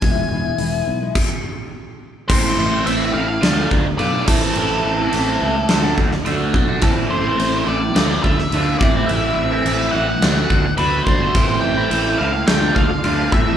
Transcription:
<<
  \new Staff \with { instrumentName = "Lead electric guitar" } { \time 4/4 \key a \minor \tempo 4 = 106 gis''2. r4 | c''4 e''8 f''4 r8 d''8 a'8~ | a'2~ a'8 r4. | a'8 c''4 d''4 e''4 d''8 |
e''8 e''4 fis''4. b'8 c''8~ | c''8 g''4 f''8 g''8 f''4 e''8 | }
  \new Staff \with { instrumentName = "String section" } { \time 4/4 \key a \minor << { r1 | r1 | r1 | r1 |
r1 | <a' a''>1 | } \\ { r1 | r1 | r1 | r1 |
r1 | r2 <f' d''>4. <e' c''>8 | } >> }
  \new Staff \with { instrumentName = "Overdriven electric guitar" } { \time 4/4 \key a \minor r1 | <a, e a c' e'>8. <a c' e'>16 <a, e a c' e'>8 <e a c' e'>8 <d a d' f'>16 <a d' f'>8. <d a d' f'>8 <a, e a c' e'>16 <a c' e'>16 | <a, e a c' e'>8. <a c' e'>16 <a, e a c' e'>8 <e a c' e'>8 <d a d' fis'>16 <a d' fis'>8. <d a d' fis'>8 <d a d' fis'>16 <a d' fis'>16 | <a, e a c' e'>8. <a c' e'>16 <a, e a c' e'>8 <e a c' e'>8 <d a d' f'>16 <a d' f'>8. <d a d' f'>8 <a, e a c' e'>16 <a c' e'>16 |
<a, e a c' e'>8. <a c' e'>16 <a, e a c' e'>8 <e a c' e'>8 <d a d' fis'>16 <a d' fis'>8. <d a d' fis'>8 <d a d' fis'>16 <a d' fis'>16 | <a, e a c' e'>8. <a c' e'>16 <a, e a c' e'>8 <e a c' e'>8 <d a d' f'>16 <a d' f'>8. <d a d' f'>8 <a, e a c' e'>16 <a c' e'>16 | }
  \new Staff \with { instrumentName = "Steel-string acoustic guitar" } { \time 4/4 \key a \minor <e gis b e'>16 <gis b e'>16 <e gis b e'>8 <e gis b e'>8. <gis b e'>16 r2 | r1 | r1 | r1 |
r1 | r1 | }
  \new Staff \with { instrumentName = "Fretless electric bass" } { \clef bass \time 4/4 \key a \minor e,,8 e,,8 e,,8 b,,8 r2 | a,,8 a,,8 a,,8 a,,8 d,8 d,8 b,,8 a,,8 | a,,8 a,,8 a,,8 cis,8 d,8 d,8 d,8 b,,8 | a,,8 a,,8 a,,8 a,,8 d,8 d,8 d,8 a,,8 |
a,,8 a,,8 a,,8 a,,8 d,8 d,8 d,8 g,,8 | a,,8 a,,8 a,,8 cis,8 d,8 d,8 d,8 a,,8 | }
  \new DrumStaff \with { instrumentName = "Drums" } \drummode { \time 4/4 <hho bd>4 hho4 <cymc bd>4 r4 | <cymc bd>4 cymc4 <cymc sn>8 bd8 cymc8 <cymc bd>8 | cymc4 cymc4 <cymc sn>8 bd16 sn16 cymc8 bd8 | <cymc bd>4 cymc4 <cymc sn>8 bd16 sn16 cymc8 bd8 |
cymc4 cymc4 <cymc sn>8 bd8 cymc8 bd8 | <cymc bd>4 cymc4 <cymc sn>8 bd8 cymc8 bd8 | }
>>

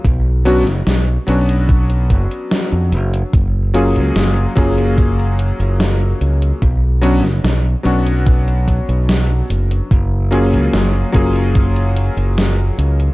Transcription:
<<
  \new Staff \with { instrumentName = "Electric grand piano" } { \time 4/4 \key fis \major \tempo 4 = 73 r8 <fis b cis' d' fis'>8 r8 <fis b cis' d' fis'>2~ <fis b cis' d' fis'>8 | r8 <fis ais cis' eis' gis'>4 <fis ais cis' eis' gis'>2~ <fis ais cis' eis' gis'>8 | r8 <fis b cis' d' fis'>8 r8 <fis b cis' d' fis'>2~ <fis b cis' d' fis'>8 | r8 <fis ais cis' eis' gis'>4 <fis ais cis' eis' gis'>2~ <fis ais cis' eis' gis'>8 | }
  \new Staff \with { instrumentName = "Fingered electric bass" } { \clef bass \time 4/4 \key fis \major b,,8. fis,,16 b,,16 r16 b,,4 fis,,16 r8 eis,16 fis,,16 r16 | fis,,8. cis,16 fis,,16 r16 fis,,4~ fis,,16 fis,,8. cis,16 r16 | b,,8. fis,,16 b,,16 r16 b,,4~ b,,16 b,,8. fis,,16 r16 | fis,,8. cis,16 fis,,16 r16 fis,,4~ fis,,16 fis,,8. cis,16 r16 | }
  \new DrumStaff \with { instrumentName = "Drums" } \drummode { \time 4/4 <hh bd>8 hh16 <hh sn>16 <hh sn>8 hh16 hh16 <hh bd>16 hh16 <hh bd>16 hh16 <hh sn>8 hh16 hh16 | <hh bd>8 hh16 hh16 <hh sn>8 <hh bd>16 hh16 <hh bd>16 hh16 hh16 hh16 <hh sn>8 hh16 hh16 | <hh bd>8 hh16 <hh sn>16 <hh sn>8 hh16 hh16 <hh bd>16 hh16 <hh bd>16 hh16 <hh sn>8 hh16 hh16 | <hh bd>8 hh16 hh16 <hh sn>8 <hh bd>16 hh16 <hh bd>16 hh16 hh16 hh16 <hh sn>8 hh16 hh16 | }
>>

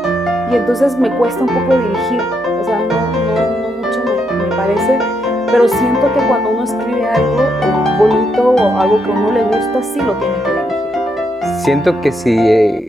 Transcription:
\new Staff \with { instrumentName = "Grand piano" } { \time 3/4 \key f \mixolydian \tempo 4 = 126 << { d''8 f''8 d''4~ d''16 c''16 bes'16 g'16 | a'16 c''16 bes'8 a'8 bes'16 d''16 c''8 a'16 c''16 | bes'8 c''8 e''4 d''8 c''16 ees''16 | d''16 c''16 bes'16 g'16 a'8 bes'8 c''8 bes'16 g'16 |
a'8 c''16 bes'16 a'4~ a'16 bes'16 c''16 d''16 | c''8 d''8 fis''16 a''16 g''8 a''8 fis''8 | g''8 a''8. bes''16 a''16 f''16 g''4 | bes'8 c''8 d''16 f''16 e''8 f''16 d''16 e''8 |
f''8 a''4. f''4 | } \\ { f,4 <f d' f'>4 <f d' f'>4 | f,4 <f c' f'>4 <f c' f'>4 | e,4 <bes c' g'>4 <bes c' g'>4 | f,4 <a c' f'>4 <a c' f'>4 |
c,4 <a c' f'>4 <a c' f'>4 | d,4 <a d' fis'>4 <a d' fis'>4 | g,4 <bes d' g'>4 <bes d' g'>4 | c,4 <c' e' g'>4 <c' e' g'>4 |
f,4 <c' f'>4 <c' f'>4 | } >> }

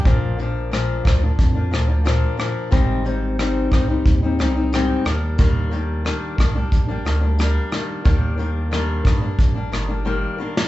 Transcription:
<<
  \new Staff \with { instrumentName = "Steel-string acoustic guitar" } { \time 4/4 \key ees \major \tempo 4 = 90 <bes, f bes d'>8 <bes, f bes d'>8 <bes, f bes d'>8 <bes, f bes d'>16 <f bes d'>8 <f bes d'>16 <bes, f bes d'>16 <f bes d'>16 <bes, f bes d'>8 <bes, f bes d'>8 | <aes, g c' ees'>8 <aes, g c' ees'>8 <aes, g c' ees'>8 <aes, g c' ees'>16 <g c' ees'>8 <g c' ees'>16 <aes, g c' ees'>16 <g c' ees'>16 <aes, g c' ees'>8 <ees g bes d'>8 | <ees g bes d'>8 <ees g bes d'>8 <ees g bes d'>8 <ees g bes d'>16 <g bes d'>8 <g bes d'>16 <ees g bes d'>16 <g bes d'>16 <g bes d'>8 <ees g bes d'>8 | <ees g bes d'>8 <ees g bes d'>8 <ees g bes d'>8 <ees g bes d'>16 <g bes d'>8 <g bes d'>16 <ees g bes d'>16 <g bes d'>16 <ees g bes d'>8 <ees g bes d'>8 | }
  \new Staff \with { instrumentName = "Analog synth bass" } { \clef bass \time 4/4 \key ees \major bes,,4. d,8 f,8 d,4 r8 | aes,,4. c,8 ees,8 c,4 ees,8~ | ees,4. c,8 bes,,8 d,4 r8 | ees,4. g,8 bes,,8 g,,4 r8 | }
  \new DrumStaff \with { instrumentName = "Drums" } \drummode { \time 4/4 <hh bd>8 hh8 <hh ss>8 <hh bd ss>8 <hh bd>8 <hh ss>8 <hh ss>8 <hh ss>8 | <hh bd>8 hh8 <hh ss>8 <hh bd ss>8 <hh bd>8 <hh ss>8 <hh ss>8 <hh ss>8 | <hh bd>8 hh8 <hh ss>8 <hh bd ss>8 <hh bd>8 <hh ss>8 <hh ss>8 <hh ss>8 | <hh bd>8 hh8 <hh ss>8 <hh bd ss>8 <hh bd>8 <hh ss>8 r8. sn16 | }
>>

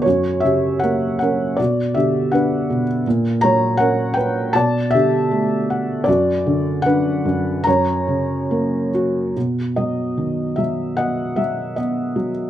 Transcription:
<<
  \new Staff \with { instrumentName = "Felt piano" } { \time 4/4 \key b \minor \tempo 4 = 77 << { cis''8 e''8 fis''8 fis''8 d''8 e''8 fis''8. r16 | r8 ais''8 fis''8 g''8 a''8 e''4. | d''4 fis''4 ais''4. r8 | \key b \major r8 dis''4 e''8 fis''8 e''8 dis''8. r16 | } \\ { fis'8 g'8 ais'8 ais'8 fis'8 g'8 b'8. r16 | r8 cis''8 ais'8 b'8 d''8 g'4. | fis'4 b'4 cis''4. r8 | r2 dis''2 | } >> }
  \new Staff \with { instrumentName = "Felt piano" } { \clef bass \time 4/4 \key b \minor fis,8 cis8 ais8 cis'8 b,8 d8 d'8 b,8 | ais,8 fis8 cis'4 b,8 d8 a8 fis''8 | fis,8 d8 d'8 fis,8 fis,8 cis8 ais8 fis'8 | \key b \major b,8 fis8 dis8 fis8 b8 fis8 b8 fis8 | }
>>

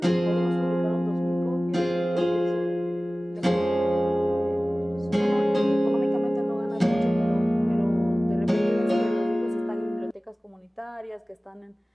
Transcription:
\new Staff \with { instrumentName = "Steel-string acoustic guitar" } { \time 4/4 \key des \major \tempo 4 = 71 <f c' f' aes' c''>2 <c' f' aes' c''>8 <f' aes' c''>4. | <f, f aes des' aes' c''>2 <aes des' aes' c''>8 <aes des' aes' c''>4. | <f, f aes bes f' des''>2 <aes bes f' des''>8 <aes bes f' des''>4. | }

